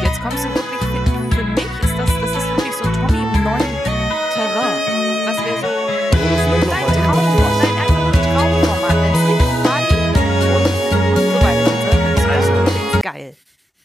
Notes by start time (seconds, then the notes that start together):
Already playing: B1
0.04 D#4 B4 D#5, kick, closed hi-hat
0.30 C#4 A4 B4, closed hi-hat
0.55 B3 G#4, snare, closed hi-hat
0.80 B1 A3 F#4, closed hi-hat
1.06 B2, kick, closed hi-hat
1.31 B1 G#3 E4, kick, closed hi-hat
1.56 B3 F#4, snare, closed hi-hat
1.82 A1 A3 E4 B4, kick, closed hi-hat
2.08 E4 B4, kick, closed hi-hat
2.33 C#4 A4, closed hi-hat
2.58 C#4 G#4, snare, closed hi-hat
2.84 A1 A3 F#4, closed hi-hat
3.09 A2 A4, kick, closed hi-hat
3.34 C#2 G#3 E4, kick, closed hi-hat
3.59 C#4 G#4 C#5, snare, closed hi-hat
3.85 B1 A3 F#4 D#5, closed hi-hat
4.10 D#4 B4
4.35 C#4 A4
4.61 C#4 G#4
4.86 A3 F#4
5.37 G#3 E4
5.63 C#4 F#4 C#5
5.88 G#3 E4
6.12 E2 E3 B3 E4 G#4 B4, kick, crash
6.38 B3 G#4, hi-hat pedal, open hi-hat
6.52 B3 E4 G#4
6.62 snare, clap, hi-hat pedal, open hi-hat
6.88 E2 E3 B3 D#4 E4 G#4 B4, hi-hat pedal, open hi-hat
7.13 E3 B4, hi-hat pedal, open hi-hat
7.27 B3 E4 G#4
7.37 G#2 D#4 B4, kick, hi-hat pedal, open hi-hat
7.62 E3 B3 E4 G#4, snare, clap, hi-hat pedal, open hi-hat
7.67 G#4
7.88 D#2 E3 B3 D#4 E4 G#4 B4, kick, hi-hat pedal, open hi-hat
8.12 E2 E3 B3 E4 G#4 B4 C#5, kick, hi-hat pedal, open hi-hat
8.38 B3 G#4, hi-hat pedal, open hi-hat
8.52 B3 E4 G#4
8.63 snare, clap, hi-hat pedal, open hi-hat
8.89 E2 E3 B3 D#4 E4 G#4 B4, hi-hat pedal, open hi-hat
9.13 E3 B4, hi-hat pedal, open hi-hat
9.28 B3 E4 G#4
9.39 B2 D#4 B4, kick, snare, hi-hat pedal, open hi-hat
9.64 E3 B3 E4 G#4 D#5, snare, clap, hi-hat pedal, open hi-hat
9.89 E2 E3 G#3 B3 E4 G#4, kick, hi-hat pedal, open hi-hat
10.15 F#2 C#3 G#3 A#3 C#4 G#4 A#4 C#5, kick, hi-hat pedal, open hi-hat
10.41 A#3 F#4, hi-hat pedal, open hi-hat
10.54 G#3 A#3 C#4 G#4
10.65 snare, clap, hi-hat pedal, open hi-hat
10.90 F#2 G#3 A#3 C#4 G#4 A#4, hi-hat pedal, open hi-hat
11.16 F#3 C#5, hi-hat pedal, open hi-hat
11.28 G#3 A#3 C#4 G#4
11.41 A#2 C#4 A#4, kick, hi-hat pedal, open hi-hat
11.66 G#3 A#3 C#4 F#4 G#4, snare, clap, hi-hat pedal, open hi-hat
11.91 E2 G#3 A#3 C#4 G#4 A#4, kick, hi-hat pedal, open hi-hat
12.16 F#2 C#3 G#3 A#3 C#4 G#4 A#4, kick, hi-hat pedal, open hi-hat
12.42 A#3 F#4, hi-hat pedal, open hi-hat
12.54 G#3 A#3 C#4 G#4
12.67 G#4, snare, clap, hi-hat pedal, open hi-hat
12.93 F#2 G#3 A#3 C#4 G#4 A#4, hi-hat pedal, open hi-hat